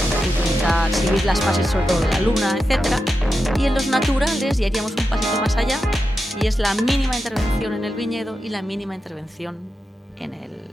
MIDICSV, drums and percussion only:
0, 0, Header, 1, 2, 480
1, 0, Start_track
1, 0, Key_signature, -4, "minor"
1, 0, Tempo, 476190
1, 1662, Time_signature, 4, 2, 24, 8
1, 10001, End_track
2, 0, Start_track
2, 0, Title_t, "Drums"
2, 118, Note_on_c, 9, 37, 55
2, 118, Note_on_c, 9, 42, 67
2, 219, Note_off_c, 9, 37, 0
2, 219, Note_off_c, 9, 42, 0
2, 222, Note_on_c, 9, 36, 115
2, 222, Note_on_c, 9, 42, 53
2, 225, Note_on_c, 9, 39, 118
2, 323, Note_off_c, 9, 36, 0
2, 323, Note_off_c, 9, 42, 0
2, 326, Note_off_c, 9, 39, 0
2, 461, Note_on_c, 9, 46, 101
2, 562, Note_off_c, 9, 46, 0
2, 597, Note_on_c, 9, 42, 65
2, 698, Note_off_c, 9, 42, 0
2, 701, Note_on_c, 9, 42, 54
2, 702, Note_on_c, 9, 36, 116
2, 802, Note_off_c, 9, 42, 0
2, 803, Note_off_c, 9, 36, 0
2, 942, Note_on_c, 9, 37, 59
2, 942, Note_on_c, 9, 46, 106
2, 1043, Note_off_c, 9, 37, 0
2, 1043, Note_off_c, 9, 46, 0
2, 1078, Note_on_c, 9, 42, 67
2, 1179, Note_off_c, 9, 42, 0
2, 1182, Note_on_c, 9, 36, 116
2, 1182, Note_on_c, 9, 42, 57
2, 1185, Note_on_c, 9, 39, 123
2, 1283, Note_off_c, 9, 36, 0
2, 1283, Note_off_c, 9, 42, 0
2, 1286, Note_off_c, 9, 39, 0
2, 1422, Note_on_c, 9, 46, 101
2, 1522, Note_off_c, 9, 46, 0
2, 1558, Note_on_c, 9, 42, 69
2, 1659, Note_off_c, 9, 42, 0
2, 1661, Note_on_c, 9, 42, 54
2, 1662, Note_on_c, 9, 36, 121
2, 1762, Note_off_c, 9, 42, 0
2, 1763, Note_off_c, 9, 36, 0
2, 1902, Note_on_c, 9, 46, 104
2, 2003, Note_off_c, 9, 46, 0
2, 2038, Note_on_c, 9, 36, 61
2, 2038, Note_on_c, 9, 42, 63
2, 2139, Note_off_c, 9, 36, 0
2, 2139, Note_off_c, 9, 42, 0
2, 2143, Note_on_c, 9, 36, 117
2, 2143, Note_on_c, 9, 42, 51
2, 2146, Note_on_c, 9, 39, 119
2, 2243, Note_off_c, 9, 36, 0
2, 2244, Note_off_c, 9, 42, 0
2, 2247, Note_off_c, 9, 39, 0
2, 2383, Note_on_c, 9, 46, 106
2, 2484, Note_off_c, 9, 46, 0
2, 2519, Note_on_c, 9, 42, 64
2, 2620, Note_off_c, 9, 42, 0
2, 2623, Note_on_c, 9, 36, 127
2, 2623, Note_on_c, 9, 42, 51
2, 2723, Note_off_c, 9, 36, 0
2, 2724, Note_off_c, 9, 42, 0
2, 2863, Note_on_c, 9, 46, 106
2, 2963, Note_off_c, 9, 46, 0
2, 2998, Note_on_c, 9, 37, 76
2, 2998, Note_on_c, 9, 42, 66
2, 3099, Note_off_c, 9, 37, 0
2, 3099, Note_off_c, 9, 42, 0
2, 3102, Note_on_c, 9, 42, 53
2, 3103, Note_on_c, 9, 36, 124
2, 3105, Note_on_c, 9, 39, 127
2, 3203, Note_off_c, 9, 36, 0
2, 3203, Note_off_c, 9, 42, 0
2, 3206, Note_off_c, 9, 39, 0
2, 3343, Note_on_c, 9, 46, 104
2, 3443, Note_off_c, 9, 46, 0
2, 3478, Note_on_c, 9, 42, 62
2, 3579, Note_off_c, 9, 42, 0
2, 3582, Note_on_c, 9, 42, 51
2, 3583, Note_on_c, 9, 36, 127
2, 3683, Note_off_c, 9, 42, 0
2, 3684, Note_off_c, 9, 36, 0
2, 3822, Note_on_c, 9, 46, 107
2, 3923, Note_off_c, 9, 46, 0
2, 3958, Note_on_c, 9, 37, 57
2, 3958, Note_on_c, 9, 42, 62
2, 4059, Note_off_c, 9, 37, 0
2, 4059, Note_off_c, 9, 42, 0
2, 4063, Note_on_c, 9, 36, 119
2, 4063, Note_on_c, 9, 42, 50
2, 4066, Note_on_c, 9, 39, 117
2, 4163, Note_off_c, 9, 42, 0
2, 4164, Note_off_c, 9, 36, 0
2, 4167, Note_off_c, 9, 39, 0
2, 4303, Note_on_c, 9, 46, 109
2, 4404, Note_off_c, 9, 46, 0
2, 4439, Note_on_c, 9, 42, 63
2, 4540, Note_off_c, 9, 42, 0
2, 4543, Note_on_c, 9, 36, 125
2, 4544, Note_on_c, 9, 42, 51
2, 4644, Note_off_c, 9, 36, 0
2, 4644, Note_off_c, 9, 42, 0
2, 4783, Note_on_c, 9, 37, 60
2, 4783, Note_on_c, 9, 46, 114
2, 4884, Note_off_c, 9, 37, 0
2, 4884, Note_off_c, 9, 46, 0
2, 4919, Note_on_c, 9, 42, 62
2, 5019, Note_off_c, 9, 42, 0
2, 5023, Note_on_c, 9, 36, 122
2, 5024, Note_on_c, 9, 42, 52
2, 5027, Note_on_c, 9, 39, 124
2, 5124, Note_off_c, 9, 36, 0
2, 5124, Note_off_c, 9, 42, 0
2, 5127, Note_off_c, 9, 39, 0
2, 5263, Note_on_c, 9, 46, 106
2, 5364, Note_off_c, 9, 46, 0
2, 5399, Note_on_c, 9, 42, 63
2, 5500, Note_off_c, 9, 42, 0
2, 5503, Note_on_c, 9, 36, 125
2, 5503, Note_on_c, 9, 42, 52
2, 5604, Note_off_c, 9, 36, 0
2, 5604, Note_off_c, 9, 42, 0
2, 5743, Note_on_c, 9, 46, 104
2, 5844, Note_off_c, 9, 46, 0
2, 5879, Note_on_c, 9, 36, 60
2, 5879, Note_on_c, 9, 37, 61
2, 5980, Note_off_c, 9, 36, 0
2, 5980, Note_off_c, 9, 37, 0
2, 5983, Note_on_c, 9, 36, 117
2, 5984, Note_on_c, 9, 42, 49
2, 5987, Note_on_c, 9, 39, 116
2, 6084, Note_off_c, 9, 36, 0
2, 6085, Note_off_c, 9, 42, 0
2, 6088, Note_off_c, 9, 39, 0
2, 6223, Note_on_c, 9, 46, 109
2, 6324, Note_off_c, 9, 46, 0
2, 6359, Note_on_c, 9, 42, 62
2, 6460, Note_off_c, 9, 42, 0
2, 6463, Note_on_c, 9, 36, 124
2, 6463, Note_on_c, 9, 42, 48
2, 6564, Note_off_c, 9, 36, 0
2, 6564, Note_off_c, 9, 42, 0
2, 6703, Note_on_c, 9, 46, 107
2, 6804, Note_off_c, 9, 46, 0
2, 6839, Note_on_c, 9, 37, 80
2, 6839, Note_on_c, 9, 42, 62
2, 6940, Note_off_c, 9, 37, 0
2, 6940, Note_off_c, 9, 42, 0
2, 6943, Note_on_c, 9, 36, 122
2, 6943, Note_on_c, 9, 42, 51
2, 6946, Note_on_c, 9, 39, 120
2, 7043, Note_off_c, 9, 42, 0
2, 7044, Note_off_c, 9, 36, 0
2, 7047, Note_off_c, 9, 39, 0
2, 7082, Note_on_c, 9, 39, 37
2, 7183, Note_off_c, 9, 39, 0
2, 7184, Note_on_c, 9, 46, 102
2, 7285, Note_off_c, 9, 46, 0
2, 7320, Note_on_c, 9, 42, 60
2, 7421, Note_off_c, 9, 42, 0
2, 7423, Note_on_c, 9, 36, 103
2, 7423, Note_on_c, 9, 38, 103
2, 7524, Note_off_c, 9, 36, 0
2, 7524, Note_off_c, 9, 38, 0
2, 10001, End_track
0, 0, End_of_file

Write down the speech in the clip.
utilizar, seguir las fases sobre todo de la luna, etcétera. Y en los naturales ya iríamos un pasito más allá y es la mínima intervención en el viñedo y la mínima intervención en, el,